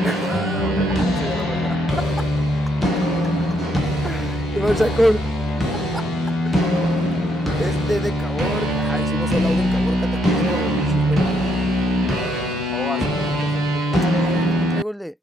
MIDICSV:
0, 0, Header, 1, 4, 480
1, 0, Start_track
1, 0, Key_signature, 1, "minor"
1, 0, Tempo, 927357
1, 498, Time_signature, 4, 2, 24, 8
1, 7672, End_track
2, 0, Start_track
2, 0, Title_t, "Distorted electric guitar"
2, 0, Program_c, 0, 30
2, 14, Note_on_c, 0, 55, 85
2, 20, Note_on_c, 0, 62, 96
2, 22, Note_on_c, 0, 67, 109
2, 491, Note_off_c, 0, 55, 0
2, 493, Note_on_c, 0, 40, 95
2, 494, Note_off_c, 0, 62, 0
2, 495, Note_off_c, 0, 67, 0
2, 499, Note_on_c, 0, 47, 106
2, 500, Note_on_c, 0, 52, 110
2, 970, Note_off_c, 0, 47, 0
2, 971, Note_off_c, 0, 40, 0
2, 972, Note_on_c, 0, 50, 110
2, 975, Note_off_c, 0, 52, 0
2, 978, Note_on_c, 0, 62, 125
2, 979, Note_on_c, 0, 57, 112
2, 1451, Note_off_c, 0, 50, 0
2, 1454, Note_off_c, 0, 62, 0
2, 1455, Note_off_c, 0, 57, 0
2, 1457, Note_on_c, 0, 40, 106
2, 1460, Note_on_c, 0, 47, 114
2, 1464, Note_on_c, 0, 52, 114
2, 1734, Note_off_c, 0, 40, 0
2, 1736, Note_off_c, 0, 47, 0
2, 1738, Note_off_c, 0, 52, 0
2, 1747, Note_on_c, 0, 40, 72
2, 1748, Note_on_c, 0, 47, 82
2, 1903, Note_off_c, 0, 40, 0
2, 1904, Note_off_c, 0, 47, 0
2, 1939, Note_on_c, 0, 50, 111
2, 1945, Note_on_c, 0, 57, 110
2, 1950, Note_on_c, 0, 62, 123
2, 2411, Note_off_c, 0, 50, 0
2, 2415, Note_off_c, 0, 57, 0
2, 2417, Note_on_c, 0, 50, 107
2, 2418, Note_off_c, 0, 62, 0
2, 2421, Note_on_c, 0, 57, 103
2, 2424, Note_on_c, 0, 62, 105
2, 2894, Note_off_c, 0, 50, 0
2, 2896, Note_off_c, 0, 57, 0
2, 2897, Note_off_c, 0, 62, 0
2, 2901, Note_on_c, 0, 52, 95
2, 2905, Note_on_c, 0, 59, 105
2, 2909, Note_on_c, 0, 64, 125
2, 3376, Note_off_c, 0, 52, 0
2, 3378, Note_off_c, 0, 59, 0
2, 3379, Note_on_c, 0, 40, 107
2, 3380, Note_off_c, 0, 64, 0
2, 3384, Note_on_c, 0, 47, 95
2, 3387, Note_on_c, 0, 52, 127
2, 3853, Note_off_c, 0, 47, 0
2, 3854, Note_off_c, 0, 40, 0
2, 3855, Note_on_c, 0, 50, 113
2, 3857, Note_off_c, 0, 52, 0
2, 3859, Note_on_c, 0, 57, 114
2, 3864, Note_on_c, 0, 62, 121
2, 4327, Note_off_c, 0, 50, 0
2, 4332, Note_off_c, 0, 57, 0
2, 4334, Note_off_c, 0, 62, 0
2, 4334, Note_on_c, 0, 50, 98
2, 4339, Note_on_c, 0, 57, 95
2, 4340, Note_on_c, 0, 62, 110
2, 4811, Note_off_c, 0, 50, 0
2, 4813, Note_off_c, 0, 57, 0
2, 4814, Note_off_c, 0, 62, 0
2, 4815, Note_on_c, 0, 47, 100
2, 4817, Note_on_c, 0, 54, 108
2, 4822, Note_on_c, 0, 59, 102
2, 5291, Note_off_c, 0, 47, 0
2, 5292, Note_off_c, 0, 54, 0
2, 5295, Note_off_c, 0, 59, 0
2, 5296, Note_on_c, 0, 50, 94
2, 5302, Note_on_c, 0, 57, 119
2, 5305, Note_on_c, 0, 62, 106
2, 5572, Note_off_c, 0, 50, 0
2, 5574, Note_off_c, 0, 57, 0
2, 5576, Note_off_c, 0, 62, 0
2, 5587, Note_on_c, 0, 50, 79
2, 5590, Note_on_c, 0, 57, 80
2, 5742, Note_off_c, 0, 50, 0
2, 5743, Note_off_c, 0, 57, 0
2, 5783, Note_on_c, 0, 47, 102
2, 5787, Note_on_c, 0, 54, 103
2, 5790, Note_on_c, 0, 59, 113
2, 6254, Note_off_c, 0, 47, 0
2, 6255, Note_off_c, 0, 54, 0
2, 6257, Note_off_c, 0, 59, 0
2, 6265, Note_on_c, 0, 59, 99
2, 6265, Note_on_c, 0, 66, 105
2, 6271, Note_on_c, 0, 71, 104
2, 6734, Note_off_c, 0, 59, 0
2, 6734, Note_off_c, 0, 66, 0
2, 6737, Note_off_c, 0, 71, 0
2, 6744, Note_on_c, 0, 62, 104
2, 6744, Note_on_c, 0, 69, 111
2, 6751, Note_on_c, 0, 74, 111
2, 7213, Note_off_c, 0, 62, 0
2, 7213, Note_off_c, 0, 69, 0
2, 7217, Note_off_c, 0, 74, 0
2, 7220, Note_on_c, 0, 52, 91
2, 7222, Note_on_c, 0, 59, 120
2, 7228, Note_on_c, 0, 64, 110
2, 7672, Note_off_c, 0, 52, 0
2, 7672, Note_off_c, 0, 59, 0
2, 7672, Note_off_c, 0, 64, 0
2, 7672, End_track
3, 0, Start_track
3, 0, Title_t, "Fingered electric bass"
3, 0, Program_c, 1, 33
3, 14, Note_on_c, 1, 43, 95
3, 476, Note_off_c, 1, 43, 0
3, 497, Note_on_c, 1, 28, 96
3, 958, Note_off_c, 1, 28, 0
3, 979, Note_on_c, 1, 38, 95
3, 1440, Note_off_c, 1, 38, 0
3, 1458, Note_on_c, 1, 28, 103
3, 1723, Note_off_c, 1, 28, 0
3, 1743, Note_on_c, 1, 28, 80
3, 1927, Note_off_c, 1, 28, 0
3, 1941, Note_on_c, 1, 38, 112
3, 2401, Note_off_c, 1, 38, 0
3, 2419, Note_on_c, 1, 38, 103
3, 2880, Note_off_c, 1, 38, 0
3, 2902, Note_on_c, 1, 40, 110
3, 3361, Note_off_c, 1, 40, 0
3, 3381, Note_on_c, 1, 28, 104
3, 3840, Note_off_c, 1, 28, 0
3, 3862, Note_on_c, 1, 38, 107
3, 4320, Note_off_c, 1, 38, 0
3, 4343, Note_on_c, 1, 38, 103
3, 4801, Note_off_c, 1, 38, 0
3, 4824, Note_on_c, 1, 35, 107
3, 5281, Note_off_c, 1, 35, 0
3, 5302, Note_on_c, 1, 38, 103
3, 5563, Note_off_c, 1, 38, 0
3, 5589, Note_on_c, 1, 38, 83
3, 5768, Note_off_c, 1, 38, 0
3, 5781, Note_on_c, 1, 35, 103
3, 6238, Note_off_c, 1, 35, 0
3, 6256, Note_on_c, 1, 47, 107
3, 6715, Note_off_c, 1, 47, 0
3, 6734, Note_on_c, 1, 50, 99
3, 7193, Note_off_c, 1, 50, 0
3, 7213, Note_on_c, 1, 40, 94
3, 7672, Note_off_c, 1, 40, 0
3, 7672, End_track
4, 0, Start_track
4, 0, Title_t, "Drums"
4, 26, Note_on_c, 9, 38, 65
4, 78, Note_off_c, 9, 38, 0
4, 163, Note_on_c, 9, 48, 68
4, 214, Note_off_c, 9, 48, 0
4, 301, Note_on_c, 9, 45, 88
4, 353, Note_off_c, 9, 45, 0
4, 396, Note_on_c, 9, 43, 91
4, 448, Note_off_c, 9, 43, 0
4, 494, Note_on_c, 9, 49, 113
4, 496, Note_on_c, 9, 36, 123
4, 546, Note_off_c, 9, 49, 0
4, 548, Note_off_c, 9, 36, 0
4, 978, Note_on_c, 9, 36, 112
4, 978, Note_on_c, 9, 46, 69
4, 1030, Note_off_c, 9, 36, 0
4, 1030, Note_off_c, 9, 46, 0
4, 1456, Note_on_c, 9, 46, 78
4, 1460, Note_on_c, 9, 36, 119
4, 1463, Note_on_c, 9, 38, 127
4, 1508, Note_off_c, 9, 46, 0
4, 1511, Note_off_c, 9, 36, 0
4, 1515, Note_off_c, 9, 38, 0
4, 1848, Note_on_c, 9, 38, 36
4, 1900, Note_off_c, 9, 38, 0
4, 1939, Note_on_c, 9, 46, 75
4, 1941, Note_on_c, 9, 36, 124
4, 1991, Note_off_c, 9, 46, 0
4, 1992, Note_off_c, 9, 36, 0
4, 2419, Note_on_c, 9, 46, 77
4, 2420, Note_on_c, 9, 36, 110
4, 2471, Note_off_c, 9, 46, 0
4, 2472, Note_off_c, 9, 36, 0
4, 2901, Note_on_c, 9, 46, 70
4, 2902, Note_on_c, 9, 36, 104
4, 2953, Note_off_c, 9, 36, 0
4, 2953, Note_off_c, 9, 46, 0
4, 3379, Note_on_c, 9, 46, 79
4, 3382, Note_on_c, 9, 36, 126
4, 3386, Note_on_c, 9, 38, 120
4, 3431, Note_off_c, 9, 46, 0
4, 3433, Note_off_c, 9, 36, 0
4, 3438, Note_off_c, 9, 38, 0
4, 3862, Note_on_c, 9, 36, 120
4, 3862, Note_on_c, 9, 46, 75
4, 3913, Note_off_c, 9, 46, 0
4, 3914, Note_off_c, 9, 36, 0
4, 4342, Note_on_c, 9, 36, 116
4, 4344, Note_on_c, 9, 46, 63
4, 4394, Note_off_c, 9, 36, 0
4, 4396, Note_off_c, 9, 46, 0
4, 4822, Note_on_c, 9, 36, 114
4, 4822, Note_on_c, 9, 46, 64
4, 4874, Note_off_c, 9, 36, 0
4, 4874, Note_off_c, 9, 46, 0
4, 5300, Note_on_c, 9, 46, 75
4, 5301, Note_on_c, 9, 36, 110
4, 5307, Note_on_c, 9, 38, 127
4, 5352, Note_off_c, 9, 46, 0
4, 5353, Note_off_c, 9, 36, 0
4, 5359, Note_off_c, 9, 38, 0
4, 5778, Note_on_c, 9, 46, 75
4, 5779, Note_on_c, 9, 36, 119
4, 5830, Note_off_c, 9, 46, 0
4, 5831, Note_off_c, 9, 36, 0
4, 6256, Note_on_c, 9, 46, 73
4, 6257, Note_on_c, 9, 36, 114
4, 6308, Note_off_c, 9, 46, 0
4, 6309, Note_off_c, 9, 36, 0
4, 6733, Note_on_c, 9, 46, 76
4, 6735, Note_on_c, 9, 36, 113
4, 6785, Note_off_c, 9, 46, 0
4, 6787, Note_off_c, 9, 36, 0
4, 7210, Note_on_c, 9, 46, 76
4, 7214, Note_on_c, 9, 36, 116
4, 7217, Note_on_c, 9, 38, 127
4, 7262, Note_off_c, 9, 46, 0
4, 7265, Note_off_c, 9, 36, 0
4, 7269, Note_off_c, 9, 38, 0
4, 7672, End_track
0, 0, End_of_file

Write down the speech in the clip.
Enséñalo para acá. El machacón. Este de Caborca. Ah, hicimos sold out en Caborca también, eh, güey. Bien chilo, güey. Oh, hace poquito sé que como. Eh, güey, no traigo el de.